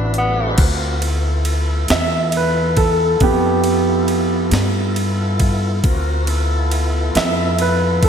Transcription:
0.00 0.56 A1 medium
0.00 0.29 B3 medium
0.00 0.15 D4 medium
0.00 0.38 E4 medium
0.00 0.55 F#4 medium
0.00 0.49 B4 medium
0.14 closed hi-hat medium
0.18 0.59 B3 medium
0.25 0.53 G3 medium
0.30 0.55 A3 medium
0.30 0.56 B3 medium
0.34 0.57 C4 medium
0.34 0.59 D4 medium
0.39 0.60 E4 medium
0.39 0.55 F4 medium
0.46 0.63 G4 medium
0.46 0.64 A4 medium
0.51 0.66 B4 medium
0.51 0.67 C5 medium
0.57 1.86 D2 medium
0.57 1.02 C4 medium
0.57 1.00 F4 medium
0.57 1.02 F#4 medium
0.57 1.02 A#4 medium
0.57 kick loud
0.57 crash medium
0.57 ride medium
1.01 5.79 B3 medium
1.01 5.80 E4 medium
1.01 5.79 F4 medium
1.01 5.79 A4 medium
1.01 ride medium
1.45 ride medium
1.88 3.18 E2 medium
1.88 2.34 E5 medium
1.88 snare loud
1.88 ride medium
2.32 ride medium
2.37 2.78 B4 medium
2.77 3.20 A4 medium
2.77 kick medium
2.77 ride medium
3.20 4.49 F2 medium
3.20 4.93 B3 medium
3.20 4.94 G4 medium
3.20 kick medium
3.20 ride medium
3.64 ride medium
4.08 ride soft
4.51 5.80 G2 medium
4.51 snare loud
4.51 ride medium
4.96 ride medium
5.40 kick medium
5.40 ride medium
5.83 7.11 D2 medium
5.83 6.28 C4 medium
5.83 6.26 F4 medium
5.83 6.28 F#4 medium
5.83 6.28 A#4 medium
5.83 kick loud
5.83 ride medium
6.26 8.08 B3 medium
6.26 8.08 E4 medium
6.26 8.08 F4 medium
6.26 8.08 A4 medium
6.26 ride medium
6.71 ride medium
7.15 8.08 F2 medium
7.15 7.58 E5 medium
7.15 snare loud
7.15 ride medium
7.59 8.03 B4 medium
7.59 ride medium
8.03 8.08 A4 medium
8.03 kick medium
8.03 ride medium

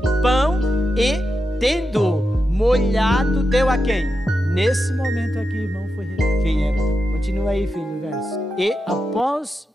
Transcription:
0.03 1.92 G#1 loud
0.03 0.50 G#3 medium
0.03 0.50 D#4 medium
0.03 0.51 F#4 medium
0.03 0.51 A#4 medium
0.03 0.52 C5 loud
0.03 1.16 F#6 medium
0.60 1.70 G#3 medium
0.60 1.70 D#4 medium
0.60 1.71 F#4 medium
0.60 1.71 A#4 medium
0.60 1.72 D#5 medium
1.95 2.33 G#2 loud
1.95 2.34 G#3 medium
1.95 2.34 D#4 medium
1.95 2.35 F#4 medium
1.95 2.35 A#4 medium
1.95 2.36 C5 medium
2.35 3.08 G1 loud
2.72 3.04 G3 medium
2.72 3.04 D4 medium
2.72 3.04 E4 medium
2.72 3.05 A4 medium
2.72 3.05 B4 medium
3.10 4.23 F#1 loud
3.10 3.58 F#3 loud
3.10 3.58 C#4 medium
3.10 3.59 D#4 medium
3.10 3.59 G#4 medium
3.10 3.59 A#4 loud
3.10 3.27 F#6 medium
3.52 3.90 G#6 medium
3.68 4.93 F#3 medium
3.68 4.94 C#4 medium
3.68 4.94 D#4 medium
3.68 4.95 G#4 medium
3.68 4.95 A#4 medium
3.90 4.29 A#6 medium
4.27 6.15 F#2 loud
4.27 4.63 F#6 medium
4.67 5.02 G#6 loud
5.05 6.23 A#6 loud
6.18 7.69 G#1 loud
6.18 6.65 G#3 loud
6.18 6.66 D#4 medium
6.18 6.66 F#4 medium
6.18 6.67 A#4 medium
6.18 6.67 C5 loud
6.18 7.31 C7 loud
6.76 7.85 G#3 medium
6.76 7.86 D#4 medium
6.76 7.73 F#4 medium
6.76 7.74 A#4 medium
6.76 7.73 C5 medium
7.74 8.10 C5 medium
7.74 8.10 G#5 medium
8.12 8.30 G#4 medium
8.12 8.24 F5 medium
8.12 8.24 G#5 medium
8.25 8.48 F5 medium
8.31 8.68 F#4 medium
8.31 8.68 D#5 medium
8.51 8.68 G5 medium
8.70 8.87 E5 medium
8.87 9.19 G3 medium
8.87 9.19 D4 medium
8.87 9.20 E4 medium
8.87 9.20 A4 medium
8.87 9.20 B4 medium
8.87 9.20 D5 medium

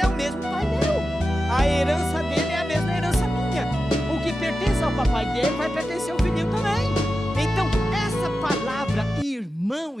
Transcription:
0.00 0.58 E2 medium
0.00 3.13 E2 medium
0.00 1.16 E3 medium
0.00 0.43 G3 medium
0.00 1.51 G3 medium
0.00 0.43 B3 soft
0.00 1.51 B3 medium
0.00 0.12 D4 soft
0.00 1.51 E4 medium
0.00 1.51 B4 medium
0.00 3.10 B4 medium
0.00 3.10 E5 medium
0.00 6.15 B5 medium
0.00 kick medium
0.00 closed hi-hat medium
0.04 3.11 G4 medium
0.42 1.19 G3 soft
0.42 0.64 F#5 medium
0.42 closed hi-hat medium
0.62 1.16 D2 medium
0.62 1.23 E5 medium
0.81 1.59 B3 medium
0.81 snare loud
0.81 closed hi-hat medium
1.20 1.56 E2 medium
1.20 1.97 G3 soft
1.20 1.61 G5 medium
1.20 closed hi-hat medium
1.58 2.71 E2 medium
1.58 3.05 G3 medium
1.58 3.05 B3 medium
1.58 2.37 B3 medium
1.58 3.06 E4 medium
1.58 3.06 G4 medium
1.58 2.18 F#5 medium
1.58 kick medium
1.58 closed hi-hat medium
1.98 2.75 G3 soft
1.98 closed hi-hat medium
2.18 2.78 E5 medium
2.36 3.55 B3 medium
2.36 snare medium
2.36 closed hi-hat medium
2.75 3.11 A1 medium
2.75 3.22 G3 medium
2.75 3.17 G5 medium
2.75 closed hi-hat medium
3.13 3.67 B1 medium
3.13 4.25 B2 medium
3.13 6.20 B2 medium
3.13 4.59 F#3 medium
3.13 4.59 B3 medium
3.13 6.16 D4 medium
3.13 4.59 D4 medium
3.13 9.22 A4 medium
3.13 4.60 A4 medium
3.13 9.22 F#5 medium
3.13 3.75 F#5 medium
3.13 kick loud
3.13 closed hi-hat medium
3.51 4.29 A3 medium
3.51 closed hi-hat medium
3.71 4.29 C#2 medium
3.71 4.32 E5 medium
3.71 closed hi-hat soft
3.91 4.66 D4 medium
3.91 snare medium
3.91 closed hi-hat medium
4.29 4.64 B1 medium
4.29 5.05 A3 medium
4.29 5.07 D5 medium
4.29 closed hi-hat medium
4.66 6.16 B1 medium
4.66 6.11 F#3 medium
4.66 6.12 B3 medium
4.66 5.42 D4 medium
4.66 6.12 D4 medium
4.66 6.12 E4 medium
4.66 kick medium
4.66 closed hi-hat medium
5.05 5.81 A3 medium
5.05 5.46 F#5 loud
5.05 kick medium
5.05 closed hi-hat medium
5.43 6.27 D4 medium
5.43 5.84 C#5 medium
5.43 snare medium
5.43 closed hi-hat medium
5.61 closed hi-hat soft
5.80 6.58 A3 medium
5.80 6.62 B4 medium
5.80 closed hi-hat medium
6.19 6.73 A1 medium
6.19 7.31 A2 medium
6.19 9.22 A2 medium
6.19 7.66 F#3 medium
6.19 7.66 A3 medium
6.19 7.66 C#4 medium
6.19 7.66 A4 medium
6.19 9.22 C#6 medium
6.19 kick loud
6.19 closed hi-hat medium
6.57 7.34 A3 medium
6.57 closed hi-hat medium
6.61 7.36 C#5 medium
6.77 7.31 G1 medium
6.96 7.72 C#4 medium
6.96 snare loud
6.96 closed hi-hat medium
7.35 7.71 A1 medium
7.35 8.11 A3 medium
7.35 8.09 A4 medium
7.35 closed hi-hat medium
7.72 8.84 A1 medium
7.72 9.20 C#3 medium
7.72 9.19 F#3 medium
7.72 9.20 A3 medium
7.72 8.50 C#4 medium
7.72 9.20 A4 medium
7.72 kick medium
7.72 closed hi-hat medium
8.11 8.87 A3 medium
8.11 8.48 B4 medium
8.11 closed hi-hat medium
8.50 8.92 C#5 medium
8.50 snare loud
8.50 closed hi-hat medium
8.69 closed hi-hat soft
8.88 9.22 A1 medium
8.88 9.22 A3 medium
8.88 9.22 D5 medium
8.88 closed hi-hat medium

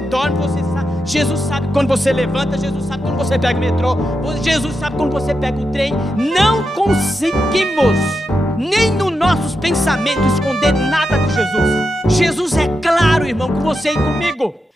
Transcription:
0.00 0.19 C2 medium
0.00 0.19 C3 medium
0.00 0.19 G3 soft
0.00 0.19 A#3 soft
0.00 0.20 E4 medium
0.21 1.12 F2 medium
0.21 1.11 D#3 medium
0.21 1.12 F3 medium
0.21 1.12 G#3 soft
0.21 1.12 C4 medium
0.25 1.13 F4 medium
1.14 2.06 G1 medium
1.14 2.06 G2 medium
1.14 2.05 D3 medium
1.14 2.05 G3 soft
1.14 2.06 A#3 soft
1.14 2.06 G4 medium
2.08 3.00 G1 medium
2.08 3.00 G2 medium
2.08 2.98 E3 medium
2.08 2.99 G3 medium
2.08 3.00 C4 medium
2.08 3.00 G4 medium
3.02 3.49 F2 medium
3.02 3.48 D3 medium
3.02 3.49 F3 medium
3.02 3.50 A#3 medium
3.06 3.50 F4 medium
3.50 3.97 F2 medium
3.50 3.96 C3 medium
3.50 3.97 F3 medium
3.50 3.97 A3 medium
3.54 3.98 D#4 medium
3.97 4.89 A#1 medium
3.97 4.90 A#1 medium
3.97 4.89 A#2 medium
3.97 4.88 D3 medium
3.97 4.89 F3 medium
3.97 4.90 A#3 medium
4.01 4.90 F4 medium
4.92 5.86 D2 medium
4.92 5.87 D2 medium
4.92 5.86 D3 medium
4.92 5.86 A3 soft
4.92 5.87 C4 soft
4.92 5.87 F#4 medium
5.90 6.11 G1 medium
5.90 6.11 G2 medium
5.90 6.11 D3 medium
5.90 6.11 G3 medium
5.90 6.11 A#3 medium
5.90 6.11 G4 medium
6.18 6.28 D5 medium
6.31 6.65 C5 medium
6.38 6.58 D2 medium
6.38 6.59 D2 medium
6.38 6.59 D3 medium
6.38 6.58 G3 medium
6.38 6.59 A#3 medium
6.38 6.59 G4 medium
6.66 6.75 D5 medium
6.86 7.06 G1 medium
6.86 7.06 G2 medium
6.86 7.06 D3 medium
6.86 7.06 G3 medium
6.86 7.06 A#3 medium
6.86 7.06 G4 medium
6.86 7.00 F#5 medium
7.00 7.10 G5 medium
7.24 7.56 D5 medium
7.33 7.54 D2 medium
7.33 7.54 D3 medium
7.33 7.54 G3 medium
7.33 7.54 A#3 medium
7.33 7.54 G4 medium
7.60 8.26 D#5 medium
7.81 8.01 G1 medium
7.81 8.02 G1 medium
7.81 8.02 G2 medium
7.81 8.02 D#3 medium
7.81 8.02 G3 medium
7.81 8.02 A#3 medium
7.81 8.02 G4 medium
8.29 8.49 G1 medium
8.29 8.49 G2 medium
8.29 8.49 D#3 medium
8.29 8.49 G3 medium
8.29 8.49 A#3 medium
8.29 8.49 G4 medium
8.76 8.96 G1 medium
8.76 8.96 G2 medium
8.76 8.96 D#3 medium
8.76 8.96 G3 medium
8.76 8.96 A#3 medium
8.76 8.96 G4 medium
9.23 9.43 G1 medium
9.23 9.43 G2 medium
9.23 9.43 D#3 medium
9.23 9.43 G3 medium
9.23 9.43 A#3 medium
9.23 9.43 G4 medium
9.46 9.69 A#1 soft
9.53 9.58 A1 soft
9.58 9.64 A#1 medium
9.64 9.70 B1 medium
9.70 9.89 C2 medium
9.70 9.90 C2 medium
9.70 9.90 C3 medium
9.70 9.89 D#3 medium
9.70 9.90 G3 medium
9.70 9.90 C4 medium
9.70 9.90 G4 medium
9.95 10.05 D5 medium
10.08 10.39 C5 medium
10.17 10.36 G1 medium
10.17 10.36 G2 medium
10.17 10.36 D#3 medium
10.17 10.36 G3 medium
10.17 10.36 C4 medium
10.17 10.36 G4 medium
10.41 10.65 D5 medium
10.62 10.83 C2 medium
10.62 10.83 C3 medium
10.62 10.83 D#3 medium
10.62 10.83 G3 medium
10.62 10.83 C4 medium
10.62 10.83 G4 medium
10.62 10.69 F#5 medium
10.75 10.97 G5 medium
10.99 11.25 D#5 medium
11.10 11.30 G1 medium
11.10 11.30 G2 medium
11.10 11.30 D#3 medium
11.10 11.30 G3 medium
11.10 11.30 C4 medium
11.10 11.30 G4 medium
11.28 11.35 G5 medium
11.36 12.02 F#5 medium
11.57 11.77 D2 medium
11.57 11.78 D2 medium
11.57 11.77 D3 medium
11.57 11.77 F#3 medium
11.57 11.77 A3 medium
11.57 11.78 F#4 medium
12.04 12.25 A1 medium
12.04 12.25 A2 medium
12.04 12.24 D3 medium
12.04 12.24 F#3 medium
12.04 12.25 A3 medium
12.04 12.25 F#4 medium
12.51 12.72 D2 medium
12.51 12.72 D3 medium
12.51 12.72 F#3 medium
12.51 12.72 A3 medium
12.51 12.72 F#4 medium
13.00 13.20 A1 medium
13.00 13.20 A2 medium
13.00 13.20 D3 medium
13.00 13.20 F#3 medium
13.00 13.20 A3 medium
13.00 13.20 F#4 medium
13.24 13.47 F1 soft
13.30 13.36 E2 soft
13.35 13.42 F2 soft
13.42 13.48 F#2 medium
13.48 13.68 G1 medium
13.48 13.68 G2 medium
13.48 13.68 D3 medium
13.48 13.68 G3 medium
13.48 13.68 A#3 medium
13.48 13.68 G4 medium
13.75 13.80 G5 medium
13.88 14.19 D#5 medium
13.95 14.16 D2 medium
13.95 14.16 D3 medium
13.95 14.16 G3 medium
13.95 14.16 A#3 medium
13.95 14.16 G4 medium
14.23 14.36 D5 medium

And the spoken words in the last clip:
dorme, você sabe. Jesus sabe quando você levanta, Jesus sabe quando você pega o metrô, Jesus sabe quando você pega o trem. Não conseguimos, nem nos nossos pensamentos, esconder nada de Jesus. Jesus é claro, irmão, com você e comigo.